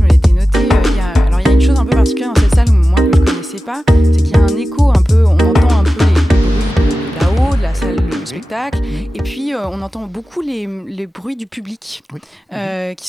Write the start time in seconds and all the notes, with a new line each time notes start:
Already playing: D2
0.10 kick, shaker
0.24 G1, kick, closed hi-hat, shaker
0.40 shaker
0.54 A#3 D4 G4 A#4, snare, closed hi-hat, shaker
0.70 F1, kick, cross-stick, high timbale, shaker
0.85 snare, closed hi-hat, shaker
1.01 shaker
1.15 G1, closed hi-hat, high timbale, shaker
1.32 shaker
1.45 C2 C4 D#4 G4 A#4, kick, closed hi-hat, shaker
1.62 shaker
1.76 closed hi-hat, shaker
1.92 C2 C4 D#4 G4 A#4, kick, shaker
2.06 closed hi-hat, shaker
2.22 shaker
2.36 G1, kick, snare, closed hi-hat, shaker
2.52 kick, shaker
2.67 C2, closed hi-hat, shaker
2.83 shaker
2.97 C4 D#4 G4 A#4, closed hi-hat, shaker
3.13 D2, kick, cross-stick, shaker
3.27 snare, closed hi-hat, shaker
3.43 shaker
3.58 closed hi-hat, shaker
3.74 shaker
3.88 D#2 A#3 D#4 G4 A#4, kick, closed hi-hat, shaker
4.04 shaker
4.18 closed hi-hat, shaker
4.34 D#2 A#3 D#4 G4 A#4, kick, shaker
4.48 closed hi-hat, shaker
4.65 shaker
4.79 A#1, closed hi-hat, shaker
4.95 kick, shaker
5.09 D#2, closed hi-hat, shaker
5.25 shaker
5.39 A#3 D#4 G4 A#4, closed hi-hat, shaker
5.55 D2, kick, cross-stick, high timbale, shaker
5.70 snare, closed hi-hat, shaker
5.86 snare, shaker
6.00 D#2, snare, closed hi-hat, high timbale, shaker
6.16 snare, shaker
6.30 G1 A#3 D4 G4 A#4, kick, closed hi-hat, downlifter
6.61 closed hi-hat
6.76 G1 A#3 D4 G4 A#4, kick
6.91 closed hi-hat
7.21 D2, kick, snare, closed hi-hat
7.37 kick
7.52 G1, closed hi-hat
7.82 A#3 D4 G4 A#4, closed hi-hat
7.98 A1, kick, cross-stick
8.12 snare, closed hi-hat
8.43 closed hi-hat
8.73 G1 A#3 D4 G4 A#4, kick
9.19 G1 A#3 D4 G4 A#4, kick
9.64 D2, kick
9.80 kick
9.94 G1
10.24 A#3 D4 G4 A#4, snare
10.40 F1, cross-stick
10.55 snare
10.85 G1